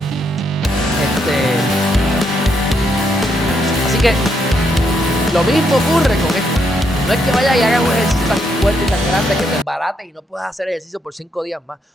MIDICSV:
0, 0, Header, 1, 7, 480
1, 0, Start_track
1, 0, Tempo, 514580
1, 605, Time_signature, 4, 2, 24, 8
1, 8973, End_track
2, 0, Start_track
2, 0, Title_t, "String machine"
2, 0, Program_c, 0, 50
2, 8289, Note_on_c, 0, 71, 81
2, 8290, Note_on_c, 0, 74, 79
2, 8291, Note_on_c, 0, 67, 85
2, 8296, Note_on_c, 0, 83, 96
2, 8973, Note_off_c, 0, 67, 0
2, 8973, Note_off_c, 0, 71, 0
2, 8973, Note_off_c, 0, 74, 0
2, 8973, Note_off_c, 0, 83, 0
2, 8973, End_track
3, 0, Start_track
3, 0, Title_t, "Distorted electric guitar"
3, 0, Program_c, 1, 30
3, 608, Note_on_c, 1, 43, 104
3, 618, Note_on_c, 1, 50, 100
3, 623, Note_on_c, 1, 55, 97
3, 627, Note_on_c, 1, 59, 109
3, 633, Note_on_c, 1, 62, 115
3, 642, Note_on_c, 1, 67, 100
3, 859, Note_off_c, 1, 62, 0
3, 862, Note_off_c, 1, 67, 0
3, 866, Note_on_c, 1, 67, 69
3, 870, Note_off_c, 1, 59, 0
3, 870, Note_on_c, 1, 62, 71
3, 881, Note_on_c, 1, 59, 67
3, 884, Note_off_c, 1, 55, 0
3, 888, Note_on_c, 1, 55, 63
3, 1089, Note_off_c, 1, 43, 0
3, 1094, Note_off_c, 1, 50, 0
3, 1095, Note_off_c, 1, 55, 0
3, 1098, Note_off_c, 1, 59, 0
3, 1099, Note_on_c, 1, 55, 75
3, 1106, Note_off_c, 1, 62, 0
3, 1109, Note_on_c, 1, 59, 89
3, 1117, Note_on_c, 1, 62, 80
3, 1120, Note_off_c, 1, 67, 0
3, 1123, Note_on_c, 1, 67, 89
3, 1333, Note_off_c, 1, 67, 0
3, 1344, Note_off_c, 1, 62, 0
3, 1344, Note_on_c, 1, 67, 69
3, 1353, Note_off_c, 1, 59, 0
3, 1356, Note_on_c, 1, 62, 68
3, 1364, Note_on_c, 1, 59, 69
3, 1366, Note_off_c, 1, 55, 0
3, 1377, Note_on_c, 1, 55, 68
3, 1581, Note_on_c, 1, 43, 102
3, 1585, Note_off_c, 1, 55, 0
3, 1591, Note_off_c, 1, 59, 0
3, 1592, Note_off_c, 1, 62, 0
3, 1594, Note_on_c, 1, 50, 102
3, 1597, Note_on_c, 1, 55, 100
3, 1598, Note_off_c, 1, 67, 0
3, 1602, Note_on_c, 1, 59, 102
3, 1603, Note_on_c, 1, 62, 111
3, 1609, Note_on_c, 1, 67, 108
3, 2046, Note_off_c, 1, 55, 0
3, 2057, Note_off_c, 1, 59, 0
3, 2058, Note_on_c, 1, 55, 85
3, 2065, Note_off_c, 1, 62, 0
3, 2068, Note_on_c, 1, 59, 73
3, 2069, Note_off_c, 1, 67, 0
3, 2076, Note_on_c, 1, 62, 88
3, 2081, Note_on_c, 1, 67, 100
3, 2285, Note_off_c, 1, 67, 0
3, 2296, Note_off_c, 1, 43, 0
3, 2296, Note_on_c, 1, 67, 74
3, 2297, Note_off_c, 1, 62, 0
3, 2303, Note_off_c, 1, 50, 0
3, 2304, Note_off_c, 1, 59, 0
3, 2308, Note_on_c, 1, 62, 73
3, 2315, Note_on_c, 1, 59, 71
3, 2317, Note_off_c, 1, 55, 0
3, 2328, Note_on_c, 1, 55, 71
3, 2519, Note_off_c, 1, 67, 0
3, 2521, Note_off_c, 1, 55, 0
3, 2523, Note_on_c, 1, 48, 98
3, 2525, Note_off_c, 1, 62, 0
3, 2529, Note_off_c, 1, 59, 0
3, 2533, Note_on_c, 1, 55, 93
3, 2542, Note_on_c, 1, 60, 106
3, 2554, Note_on_c, 1, 64, 104
3, 2772, Note_off_c, 1, 64, 0
3, 2776, Note_on_c, 1, 64, 72
3, 2788, Note_off_c, 1, 60, 0
3, 2799, Note_on_c, 1, 60, 70
3, 2801, Note_off_c, 1, 55, 0
3, 2812, Note_on_c, 1, 55, 59
3, 3007, Note_off_c, 1, 48, 0
3, 3017, Note_on_c, 1, 48, 76
3, 3026, Note_off_c, 1, 55, 0
3, 3030, Note_off_c, 1, 60, 0
3, 3037, Note_on_c, 1, 55, 88
3, 3042, Note_on_c, 1, 60, 84
3, 3045, Note_off_c, 1, 64, 0
3, 3049, Note_on_c, 1, 64, 91
3, 3245, Note_off_c, 1, 64, 0
3, 3256, Note_on_c, 1, 64, 83
3, 3267, Note_off_c, 1, 60, 0
3, 3277, Note_off_c, 1, 55, 0
3, 3279, Note_on_c, 1, 60, 73
3, 3288, Note_on_c, 1, 55, 62
3, 3494, Note_off_c, 1, 48, 0
3, 3507, Note_on_c, 1, 48, 94
3, 3512, Note_off_c, 1, 55, 0
3, 3522, Note_off_c, 1, 60, 0
3, 3524, Note_on_c, 1, 55, 100
3, 3529, Note_off_c, 1, 64, 0
3, 3534, Note_on_c, 1, 60, 105
3, 3540, Note_on_c, 1, 64, 96
3, 3973, Note_off_c, 1, 48, 0
3, 3977, Note_off_c, 1, 55, 0
3, 3984, Note_on_c, 1, 48, 85
3, 3989, Note_off_c, 1, 60, 0
3, 3989, Note_on_c, 1, 55, 86
3, 3996, Note_off_c, 1, 64, 0
3, 4000, Note_on_c, 1, 60, 86
3, 4007, Note_on_c, 1, 64, 85
3, 4203, Note_off_c, 1, 48, 0
3, 4205, Note_off_c, 1, 55, 0
3, 4210, Note_off_c, 1, 64, 0
3, 4211, Note_off_c, 1, 60, 0
3, 4221, Note_on_c, 1, 64, 96
3, 4235, Note_on_c, 1, 59, 90
3, 4242, Note_on_c, 1, 56, 87
3, 4257, Note_on_c, 1, 52, 75
3, 4452, Note_off_c, 1, 52, 0
3, 4463, Note_off_c, 1, 56, 0
3, 4464, Note_on_c, 1, 52, 97
3, 4470, Note_off_c, 1, 59, 0
3, 4474, Note_on_c, 1, 56, 108
3, 4475, Note_off_c, 1, 64, 0
3, 4481, Note_on_c, 1, 59, 104
3, 4486, Note_on_c, 1, 64, 119
3, 4677, Note_off_c, 1, 64, 0
3, 4688, Note_on_c, 1, 64, 83
3, 4695, Note_off_c, 1, 59, 0
3, 4706, Note_on_c, 1, 59, 73
3, 4710, Note_off_c, 1, 56, 0
3, 4722, Note_on_c, 1, 56, 64
3, 4930, Note_off_c, 1, 52, 0
3, 4941, Note_on_c, 1, 52, 90
3, 4943, Note_off_c, 1, 56, 0
3, 4950, Note_off_c, 1, 59, 0
3, 4954, Note_on_c, 1, 56, 80
3, 4957, Note_off_c, 1, 64, 0
3, 4961, Note_on_c, 1, 59, 78
3, 4968, Note_on_c, 1, 64, 88
3, 5162, Note_off_c, 1, 64, 0
3, 5173, Note_off_c, 1, 59, 0
3, 5173, Note_on_c, 1, 64, 75
3, 5184, Note_on_c, 1, 59, 72
3, 5190, Note_off_c, 1, 56, 0
3, 5201, Note_on_c, 1, 56, 62
3, 5394, Note_off_c, 1, 52, 0
3, 5406, Note_on_c, 1, 52, 101
3, 5412, Note_off_c, 1, 56, 0
3, 5415, Note_off_c, 1, 59, 0
3, 5423, Note_on_c, 1, 56, 100
3, 5426, Note_off_c, 1, 64, 0
3, 5426, Note_on_c, 1, 59, 104
3, 5438, Note_on_c, 1, 64, 113
3, 5869, Note_off_c, 1, 52, 0
3, 5880, Note_on_c, 1, 52, 76
3, 5883, Note_off_c, 1, 56, 0
3, 5892, Note_off_c, 1, 59, 0
3, 5894, Note_on_c, 1, 56, 78
3, 5903, Note_on_c, 1, 59, 91
3, 5904, Note_off_c, 1, 64, 0
3, 5915, Note_on_c, 1, 64, 81
3, 6110, Note_off_c, 1, 52, 0
3, 6112, Note_off_c, 1, 64, 0
3, 6116, Note_on_c, 1, 66, 104
3, 6117, Note_off_c, 1, 56, 0
3, 6121, Note_off_c, 1, 59, 0
3, 6129, Note_on_c, 1, 61, 96
3, 6141, Note_on_c, 1, 57, 87
3, 6151, Note_on_c, 1, 54, 80
3, 6346, Note_off_c, 1, 54, 0
3, 6354, Note_off_c, 1, 57, 0
3, 6357, Note_on_c, 1, 54, 108
3, 6364, Note_off_c, 1, 61, 0
3, 6365, Note_on_c, 1, 57, 101
3, 6369, Note_off_c, 1, 66, 0
3, 6375, Note_on_c, 1, 61, 113
3, 6380, Note_on_c, 1, 66, 123
3, 6570, Note_off_c, 1, 66, 0
3, 6581, Note_on_c, 1, 66, 80
3, 6589, Note_off_c, 1, 61, 0
3, 6600, Note_on_c, 1, 61, 71
3, 6606, Note_off_c, 1, 57, 0
3, 6617, Note_on_c, 1, 57, 65
3, 6819, Note_off_c, 1, 54, 0
3, 6829, Note_off_c, 1, 57, 0
3, 6830, Note_on_c, 1, 54, 82
3, 6840, Note_on_c, 1, 57, 87
3, 6846, Note_off_c, 1, 61, 0
3, 6848, Note_off_c, 1, 66, 0
3, 6857, Note_on_c, 1, 61, 85
3, 6859, Note_on_c, 1, 66, 86
3, 7059, Note_off_c, 1, 66, 0
3, 7063, Note_off_c, 1, 54, 0
3, 7063, Note_on_c, 1, 64, 97
3, 7069, Note_off_c, 1, 57, 0
3, 7071, Note_off_c, 1, 61, 0
3, 7075, Note_on_c, 1, 59, 81
3, 7082, Note_on_c, 1, 56, 89
3, 7093, Note_on_c, 1, 52, 77
3, 7294, Note_off_c, 1, 52, 0
3, 7305, Note_off_c, 1, 56, 0
3, 7306, Note_on_c, 1, 52, 95
3, 7313, Note_off_c, 1, 59, 0
3, 7317, Note_on_c, 1, 56, 96
3, 7322, Note_off_c, 1, 64, 0
3, 7324, Note_on_c, 1, 59, 101
3, 7333, Note_on_c, 1, 64, 109
3, 7769, Note_off_c, 1, 52, 0
3, 7780, Note_on_c, 1, 52, 78
3, 7785, Note_off_c, 1, 56, 0
3, 7796, Note_on_c, 1, 56, 90
3, 7798, Note_off_c, 1, 59, 0
3, 7801, Note_off_c, 1, 64, 0
3, 7809, Note_on_c, 1, 59, 84
3, 7812, Note_on_c, 1, 64, 83
3, 8011, Note_off_c, 1, 64, 0
3, 8022, Note_off_c, 1, 59, 0
3, 8022, Note_on_c, 1, 64, 73
3, 8033, Note_on_c, 1, 59, 74
3, 8038, Note_off_c, 1, 56, 0
3, 8049, Note_on_c, 1, 56, 60
3, 8256, Note_off_c, 1, 52, 0
3, 8257, Note_off_c, 1, 64, 0
3, 8263, Note_off_c, 1, 59, 0
3, 8266, Note_on_c, 1, 43, 95
3, 8271, Note_off_c, 1, 56, 0
3, 8276, Note_on_c, 1, 50, 105
3, 8281, Note_on_c, 1, 55, 102
3, 8288, Note_on_c, 1, 59, 99
3, 8292, Note_on_c, 1, 62, 102
3, 8498, Note_off_c, 1, 62, 0
3, 8509, Note_on_c, 1, 62, 77
3, 8516, Note_off_c, 1, 59, 0
3, 8527, Note_on_c, 1, 59, 72
3, 8534, Note_off_c, 1, 55, 0
3, 8538, Note_on_c, 1, 55, 63
3, 8733, Note_off_c, 1, 50, 0
3, 8745, Note_on_c, 1, 50, 78
3, 8752, Note_off_c, 1, 43, 0
3, 8758, Note_off_c, 1, 59, 0
3, 8760, Note_off_c, 1, 55, 0
3, 8764, Note_off_c, 1, 62, 0
3, 8764, Note_on_c, 1, 55, 85
3, 8769, Note_on_c, 1, 59, 81
3, 8775, Note_on_c, 1, 62, 87
3, 8973, Note_off_c, 1, 50, 0
3, 8973, Note_off_c, 1, 55, 0
3, 8973, Note_off_c, 1, 59, 0
3, 8973, Note_off_c, 1, 62, 0
3, 8973, End_track
4, 0, Start_track
4, 0, Title_t, "Distorted electric guitar"
4, 0, Program_c, 2, 30
4, 98, Note_on_c, 2, 43, 76
4, 104, Note_on_c, 2, 50, 81
4, 327, Note_off_c, 2, 43, 0
4, 330, Note_off_c, 2, 50, 0
4, 356, Note_on_c, 2, 43, 73
4, 357, Note_on_c, 2, 50, 71
4, 569, Note_off_c, 2, 43, 0
4, 578, Note_off_c, 2, 50, 0
4, 829, Note_on_c, 2, 62, 74
4, 1069, Note_on_c, 2, 50, 81
4, 1090, Note_off_c, 2, 62, 0
4, 1314, Note_on_c, 2, 62, 81
4, 1560, Note_off_c, 2, 50, 0
4, 1780, Note_off_c, 2, 62, 0
4, 1791, Note_on_c, 2, 62, 76
4, 1809, Note_on_c, 2, 59, 67
4, 1822, Note_on_c, 2, 55, 61
4, 2022, Note_on_c, 2, 43, 93
4, 2032, Note_off_c, 2, 55, 0
4, 2035, Note_on_c, 2, 50, 91
4, 2038, Note_off_c, 2, 59, 0
4, 2044, Note_off_c, 2, 62, 0
4, 2502, Note_off_c, 2, 43, 0
4, 2509, Note_off_c, 2, 50, 0
4, 3723, Note_on_c, 2, 64, 83
4, 3736, Note_on_c, 2, 60, 70
4, 3746, Note_on_c, 2, 55, 66
4, 3963, Note_off_c, 2, 55, 0
4, 3970, Note_off_c, 2, 60, 0
4, 3983, Note_off_c, 2, 64, 0
4, 5638, Note_on_c, 2, 64, 81
4, 5655, Note_on_c, 2, 59, 72
4, 5673, Note_on_c, 2, 56, 60
4, 5866, Note_off_c, 2, 56, 0
4, 5882, Note_off_c, 2, 59, 0
4, 5887, Note_off_c, 2, 64, 0
4, 7550, Note_on_c, 2, 64, 73
4, 7564, Note_on_c, 2, 59, 75
4, 7576, Note_on_c, 2, 56, 58
4, 7800, Note_off_c, 2, 56, 0
4, 7807, Note_off_c, 2, 59, 0
4, 7818, Note_off_c, 2, 64, 0
4, 8973, End_track
5, 0, Start_track
5, 0, Title_t, "Overdriven electric guitar"
5, 0, Program_c, 3, 29
5, 4214, Note_on_c, 3, 40, 88
5, 4225, Note_on_c, 3, 47, 106
5, 5157, Note_off_c, 3, 40, 0
5, 5161, Note_on_c, 3, 52, 106
5, 5162, Note_off_c, 3, 47, 0
5, 5181, Note_on_c, 3, 47, 82
5, 5196, Note_on_c, 3, 40, 82
5, 6105, Note_off_c, 3, 40, 0
5, 6109, Note_on_c, 3, 42, 93
5, 6110, Note_off_c, 3, 52, 0
5, 6120, Note_off_c, 3, 47, 0
5, 6128, Note_on_c, 3, 49, 98
5, 7062, Note_off_c, 3, 42, 0
5, 7070, Note_on_c, 3, 40, 101
5, 7072, Note_off_c, 3, 49, 0
5, 7090, Note_on_c, 3, 47, 107
5, 8021, Note_off_c, 3, 40, 0
5, 8031, Note_off_c, 3, 47, 0
5, 8045, Note_on_c, 3, 52, 84
5, 8061, Note_on_c, 3, 47, 87
5, 8077, Note_on_c, 3, 40, 73
5, 8269, Note_off_c, 3, 52, 0
5, 8270, Note_off_c, 3, 40, 0
5, 8277, Note_off_c, 3, 47, 0
5, 8973, End_track
6, 0, Start_track
6, 0, Title_t, "Picked electric bass"
6, 0, Program_c, 4, 34
6, 608, Note_on_c, 4, 43, 95
6, 720, Note_off_c, 4, 43, 0
6, 731, Note_on_c, 4, 38, 99
6, 1067, Note_off_c, 4, 38, 0
6, 1090, Note_on_c, 4, 40, 101
6, 1314, Note_off_c, 4, 40, 0
6, 1334, Note_on_c, 4, 47, 102
6, 1557, Note_off_c, 4, 47, 0
6, 1577, Note_on_c, 4, 43, 108
6, 1817, Note_on_c, 4, 40, 90
6, 1831, Note_off_c, 4, 43, 0
6, 2039, Note_off_c, 4, 40, 0
6, 2539, Note_on_c, 4, 36, 103
6, 2648, Note_off_c, 4, 36, 0
6, 2653, Note_on_c, 4, 43, 91
6, 2989, Note_off_c, 4, 43, 0
6, 3010, Note_on_c, 4, 33, 99
6, 3235, Note_off_c, 4, 33, 0
6, 3249, Note_on_c, 4, 40, 104
6, 3475, Note_off_c, 4, 40, 0
6, 3494, Note_on_c, 4, 36, 107
6, 3733, Note_off_c, 4, 36, 0
6, 3733, Note_on_c, 4, 33, 97
6, 3957, Note_off_c, 4, 33, 0
6, 4213, Note_on_c, 4, 40, 102
6, 4549, Note_off_c, 4, 40, 0
6, 4572, Note_on_c, 4, 35, 95
6, 4908, Note_off_c, 4, 35, 0
6, 4929, Note_on_c, 4, 37, 100
6, 5154, Note_off_c, 4, 37, 0
6, 5169, Note_on_c, 4, 44, 97
6, 5394, Note_off_c, 4, 44, 0
6, 5402, Note_on_c, 4, 40, 105
6, 5641, Note_off_c, 4, 40, 0
6, 5641, Note_on_c, 4, 41, 99
6, 5870, Note_off_c, 4, 41, 0
6, 6121, Note_on_c, 4, 42, 99
6, 6461, Note_off_c, 4, 42, 0
6, 6487, Note_on_c, 4, 37, 96
6, 6824, Note_off_c, 4, 37, 0
6, 6845, Note_on_c, 4, 40, 103
6, 7070, Note_off_c, 4, 40, 0
6, 7086, Note_on_c, 4, 40, 101
6, 7311, Note_off_c, 4, 40, 0
6, 7323, Note_on_c, 4, 40, 100
6, 7565, Note_on_c, 4, 37, 93
6, 7579, Note_off_c, 4, 40, 0
6, 7789, Note_off_c, 4, 37, 0
6, 8285, Note_on_c, 4, 43, 103
6, 8396, Note_off_c, 4, 43, 0
6, 8411, Note_on_c, 4, 38, 92
6, 8743, Note_off_c, 4, 38, 0
6, 8765, Note_on_c, 4, 40, 98
6, 8973, Note_off_c, 4, 40, 0
6, 8973, End_track
7, 0, Start_track
7, 0, Title_t, "Drums"
7, 603, Note_on_c, 9, 49, 127
7, 606, Note_on_c, 9, 36, 127
7, 697, Note_off_c, 9, 49, 0
7, 699, Note_off_c, 9, 36, 0
7, 857, Note_on_c, 9, 46, 78
7, 950, Note_off_c, 9, 46, 0
7, 1090, Note_on_c, 9, 46, 99
7, 1092, Note_on_c, 9, 38, 122
7, 1183, Note_off_c, 9, 46, 0
7, 1185, Note_off_c, 9, 38, 0
7, 1339, Note_on_c, 9, 46, 70
7, 1432, Note_off_c, 9, 46, 0
7, 1465, Note_on_c, 9, 38, 35
7, 1558, Note_off_c, 9, 38, 0
7, 1586, Note_on_c, 9, 46, 97
7, 1679, Note_off_c, 9, 46, 0
7, 1815, Note_on_c, 9, 36, 97
7, 1820, Note_on_c, 9, 46, 73
7, 1909, Note_off_c, 9, 36, 0
7, 1913, Note_off_c, 9, 46, 0
7, 2064, Note_on_c, 9, 46, 87
7, 2065, Note_on_c, 9, 38, 115
7, 2157, Note_off_c, 9, 46, 0
7, 2159, Note_off_c, 9, 38, 0
7, 2295, Note_on_c, 9, 36, 89
7, 2303, Note_on_c, 9, 46, 69
7, 2388, Note_off_c, 9, 36, 0
7, 2396, Note_off_c, 9, 46, 0
7, 2532, Note_on_c, 9, 46, 93
7, 2533, Note_on_c, 9, 36, 118
7, 2626, Note_off_c, 9, 36, 0
7, 2626, Note_off_c, 9, 46, 0
7, 2775, Note_on_c, 9, 46, 68
7, 2868, Note_off_c, 9, 46, 0
7, 3007, Note_on_c, 9, 46, 93
7, 3009, Note_on_c, 9, 38, 127
7, 3100, Note_off_c, 9, 46, 0
7, 3102, Note_off_c, 9, 38, 0
7, 3249, Note_on_c, 9, 46, 64
7, 3342, Note_off_c, 9, 46, 0
7, 3381, Note_on_c, 9, 38, 33
7, 3475, Note_off_c, 9, 38, 0
7, 3489, Note_on_c, 9, 46, 88
7, 3583, Note_off_c, 9, 46, 0
7, 3731, Note_on_c, 9, 36, 97
7, 3737, Note_on_c, 9, 46, 73
7, 3825, Note_off_c, 9, 36, 0
7, 3830, Note_off_c, 9, 46, 0
7, 3859, Note_on_c, 9, 38, 37
7, 3952, Note_off_c, 9, 38, 0
7, 3970, Note_on_c, 9, 46, 93
7, 3972, Note_on_c, 9, 38, 113
7, 4064, Note_off_c, 9, 46, 0
7, 4065, Note_off_c, 9, 38, 0
7, 4212, Note_on_c, 9, 36, 90
7, 4221, Note_on_c, 9, 46, 70
7, 4306, Note_off_c, 9, 36, 0
7, 4314, Note_off_c, 9, 46, 0
7, 4447, Note_on_c, 9, 46, 94
7, 4450, Note_on_c, 9, 36, 119
7, 4540, Note_off_c, 9, 46, 0
7, 4544, Note_off_c, 9, 36, 0
7, 4691, Note_on_c, 9, 46, 79
7, 4785, Note_off_c, 9, 46, 0
7, 4922, Note_on_c, 9, 38, 125
7, 5015, Note_off_c, 9, 38, 0
7, 5167, Note_on_c, 9, 46, 74
7, 5260, Note_off_c, 9, 46, 0
7, 5296, Note_on_c, 9, 38, 36
7, 5390, Note_off_c, 9, 38, 0
7, 5410, Note_on_c, 9, 46, 97
7, 5503, Note_off_c, 9, 46, 0
7, 5640, Note_on_c, 9, 46, 79
7, 5643, Note_on_c, 9, 36, 94
7, 5733, Note_off_c, 9, 46, 0
7, 5737, Note_off_c, 9, 36, 0
7, 5760, Note_on_c, 9, 38, 37
7, 5853, Note_off_c, 9, 38, 0
7, 5873, Note_on_c, 9, 46, 95
7, 5875, Note_on_c, 9, 38, 108
7, 5966, Note_off_c, 9, 46, 0
7, 5968, Note_off_c, 9, 38, 0
7, 6113, Note_on_c, 9, 46, 68
7, 6121, Note_on_c, 9, 36, 88
7, 6207, Note_off_c, 9, 46, 0
7, 6214, Note_off_c, 9, 36, 0
7, 6363, Note_on_c, 9, 36, 127
7, 6364, Note_on_c, 9, 46, 98
7, 6456, Note_off_c, 9, 36, 0
7, 6458, Note_off_c, 9, 46, 0
7, 6601, Note_on_c, 9, 46, 69
7, 6695, Note_off_c, 9, 46, 0
7, 6842, Note_on_c, 9, 46, 92
7, 6844, Note_on_c, 9, 38, 127
7, 6935, Note_off_c, 9, 46, 0
7, 6937, Note_off_c, 9, 38, 0
7, 7090, Note_on_c, 9, 46, 63
7, 7183, Note_off_c, 9, 46, 0
7, 7210, Note_on_c, 9, 38, 35
7, 7304, Note_off_c, 9, 38, 0
7, 7326, Note_on_c, 9, 46, 89
7, 7420, Note_off_c, 9, 46, 0
7, 7565, Note_on_c, 9, 36, 90
7, 7575, Note_on_c, 9, 46, 68
7, 7659, Note_off_c, 9, 36, 0
7, 7669, Note_off_c, 9, 46, 0
7, 7689, Note_on_c, 9, 38, 37
7, 7782, Note_off_c, 9, 38, 0
7, 7803, Note_on_c, 9, 46, 91
7, 7805, Note_on_c, 9, 38, 114
7, 7897, Note_off_c, 9, 46, 0
7, 7898, Note_off_c, 9, 38, 0
7, 8039, Note_on_c, 9, 46, 66
7, 8042, Note_on_c, 9, 36, 93
7, 8133, Note_off_c, 9, 46, 0
7, 8136, Note_off_c, 9, 36, 0
7, 8284, Note_on_c, 9, 57, 115
7, 8285, Note_on_c, 9, 36, 119
7, 8377, Note_off_c, 9, 57, 0
7, 8378, Note_off_c, 9, 36, 0
7, 8527, Note_on_c, 9, 46, 75
7, 8620, Note_off_c, 9, 46, 0
7, 8762, Note_on_c, 9, 46, 98
7, 8764, Note_on_c, 9, 38, 127
7, 8855, Note_off_c, 9, 46, 0
7, 8857, Note_off_c, 9, 38, 0
7, 8973, End_track
0, 0, End_of_file